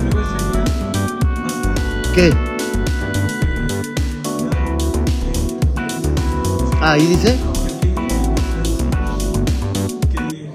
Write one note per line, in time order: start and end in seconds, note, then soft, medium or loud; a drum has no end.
0.10 0.49 G1 loud
0.10 1.73 A3 medium
0.10 1.73 B3 medium
0.10 0.51 D4 medium
0.10 1.74 D4 medium
0.10 1.74 F#4 medium
0.10 kick loud
0.10 closed hi-hat soft
0.26 closed hi-hat soft
0.39 open hi-hat loud
0.53 0.64 G1 medium
0.53 0.92 E4 medium
0.53 closed hi-hat soft
0.53 high conga medium
0.66 kick loud
0.66 snare loud
0.66 closed hi-hat soft
0.81 0.92 G2 medium
0.81 closed hi-hat soft
0.94 1.06 G2 loud
0.94 1.15 G4 medium
0.94 open hi-hat loud
0.94 high conga medium
1.08 closed hi-hat soft
1.15 1.24 G4 medium
1.21 1.76 F#4 loud
1.21 kick loud
1.21 closed hi-hat soft
1.36 closed hi-hat soft
1.36 high conga medium
1.49 open hi-hat loud
1.63 2.00 G1 medium
1.63 closed hi-hat soft
1.76 2.28 A3 medium
1.76 2.29 B3 medium
1.76 2.29 D4 medium
1.76 2.29 F#4 medium
1.76 2.34 B4 loud
1.76 kick medium
1.76 snare loud
1.76 closed hi-hat soft
1.76 high conga medium
1.91 closed hi-hat soft
2.04 2.16 B1 medium
2.04 open hi-hat loud
2.18 2.29 D1 medium
2.18 closed hi-hat soft
2.18 high conga medium
2.31 3.66 A3 medium
2.31 3.66 B3 medium
2.31 3.66 D4 medium
2.31 3.67 F#4 medium
2.31 2.59 A4 loud
2.31 kick loud
2.31 closed hi-hat soft
2.46 closed hi-hat soft
2.59 4.21 B4 loud
2.59 snare medium
2.59 open hi-hat loud
2.73 2.84 G1 medium
2.73 closed hi-hat soft
2.73 high conga medium
2.87 kick loud
2.87 snare loud
2.87 closed hi-hat soft
3.01 3.12 G2 medium
3.01 closed hi-hat soft
3.14 3.26 G2 loud
3.14 open hi-hat loud
3.29 open hi-hat medium
3.42 3.54 D1 medium
3.42 kick loud
3.42 closed hi-hat soft
3.56 3.67 D1 loud
3.56 closed hi-hat soft
3.56 high conga medium
3.69 3.81 G2 medium
3.69 open hi-hat loud
3.84 closed hi-hat soft
3.96 kick loud
3.96 snare loud
3.96 closed hi-hat soft
3.96 high conga medium
4.11 closed hi-hat soft
4.24 4.49 A3 medium
4.24 4.49 B3 medium
4.24 4.49 D4 medium
4.24 4.49 F#4 medium
4.24 open hi-hat loud
4.39 closed hi-hat soft
4.39 high conga medium
4.51 4.90 D2 loud
4.51 4.73 C4 loud
4.51 6.14 C4 medium
4.51 4.73 E4 medium
4.51 6.14 E4 medium
4.51 4.73 F#4 medium
4.51 6.15 F#4 medium
4.51 6.14 B4 medium
4.51 4.73 B4 loud
4.51 kick loud
4.51 closed hi-hat soft
4.67 closed hi-hat soft
4.80 open hi-hat medium
4.94 5.04 D2 medium
4.94 muted clean electric guitar stroke medium
4.94 closed hi-hat soft
4.94 high conga medium
5.07 muted clean electric guitar stroke soft
5.07 kick loud
5.07 snare loud
5.07 closed hi-hat soft
5.21 5.32 D1 medium
5.21 muted clean electric guitar stroke medium
5.21 closed hi-hat soft
5.34 5.46 D1 loud
5.34 muted clean electric guitar stroke soft
5.34 open hi-hat loud
5.34 high conga medium
5.34 low conga medium
5.49 closed hi-hat soft
5.62 kick loud
5.62 closed hi-hat soft
5.76 5.97 C4 medium
5.76 5.97 E4 loud
5.76 5.97 F#4 medium
5.76 5.97 B4 loud
5.76 closed hi-hat soft
5.76 high conga medium
5.76 low conga medium
5.89 open hi-hat loud
6.04 6.40 D2 medium
6.04 closed hi-hat soft
6.17 6.45 C4 medium
6.17 6.69 C4 medium
6.17 6.69 E4 medium
6.17 6.45 E4 medium
6.17 6.45 F#4 medium
6.17 6.69 F#4 medium
6.17 6.69 B4 medium
6.17 6.45 B4 medium
6.17 kick medium
6.17 snare loud
6.17 closed hi-hat soft
6.17 high conga medium
6.32 closed hi-hat soft
6.32 low conga medium
6.44 6.56 F#2 medium
6.44 open hi-hat loud
6.59 6.70 C2 medium
6.59 closed hi-hat soft
6.59 high conga medium
6.72 6.93 C4 loud
6.72 8.07 C4 medium
6.72 8.07 E4 medium
6.72 6.93 E4 medium
6.72 6.93 F#4 loud
6.72 8.07 F#4 medium
6.72 6.93 B4 loud
6.72 kick loud
6.72 closed hi-hat soft
6.87 closed hi-hat soft
6.99 snare medium
6.99 open hi-hat medium
7.14 7.25 D2 medium
7.14 muted clean electric guitar stroke medium
7.14 closed hi-hat soft
7.14 high conga medium
7.27 muted clean electric guitar stroke soft
7.27 kick medium
7.27 snare loud
7.27 closed hi-hat soft
7.41 7.52 D1 medium
7.41 muted clean electric guitar stroke medium
7.41 closed hi-hat soft
7.55 7.66 D1 loud
7.55 muted clean electric guitar stroke soft
7.55 open hi-hat loud
7.55 low conga medium
7.69 open hi-hat medium
7.82 kick loud
7.82 closed hi-hat soft
7.96 8.17 C4 medium
7.96 8.17 E4 medium
7.96 8.17 F#4 medium
7.96 8.17 B4 loud
7.96 closed hi-hat soft
7.96 high conga medium
7.96 low conga medium
8.09 8.75 A1 medium
8.09 8.89 C4 medium
8.09 8.90 E4 medium
8.09 8.90 F#4 medium
8.09 open hi-hat medium
8.24 closed hi-hat soft
8.37 8.65 C4 medium
8.37 8.65 E4 medium
8.37 8.65 F#4 medium
8.37 8.65 B4 medium
8.37 kick medium
8.37 snare loud
8.37 closed hi-hat soft
8.37 high conga medium
8.51 closed hi-hat soft
8.51 low conga medium
8.65 open hi-hat loud
8.79 8.90 C2 loud
8.79 closed hi-hat soft
8.79 high conga medium
8.92 9.30 G1 medium
8.92 10.32 A3 medium
8.92 10.32 B3 medium
8.92 10.32 D4 medium
8.92 9.13 F#4 loud
8.92 10.32 F#4 medium
8.92 9.13 A4 medium
8.92 9.13 B4 medium
8.92 kick loud
8.92 closed hi-hat medium
9.07 closed hi-hat soft
9.20 open hi-hat medium
9.34 9.45 G1 medium
9.34 muted clean electric guitar stroke medium
9.34 closed hi-hat medium
9.34 high conga medium
9.47 muted clean electric guitar stroke soft
9.47 kick medium
9.47 snare loud
9.47 closed hi-hat medium
9.61 9.72 G2 medium
9.61 muted clean electric guitar stroke medium
9.61 closed hi-hat soft
9.75 9.87 G2 loud
9.75 muted clean electric guitar stroke soft
9.75 open hi-hat loud
9.75 high conga medium
9.75 low conga medium
9.89 closed hi-hat medium
10.02 kick loud
10.02 closed hi-hat medium
10.17 10.32 F#4 medium
10.17 10.32 A4 medium
10.17 10.32 B4 loud
10.17 closed hi-hat soft
10.17 high conga medium
10.17 low conga medium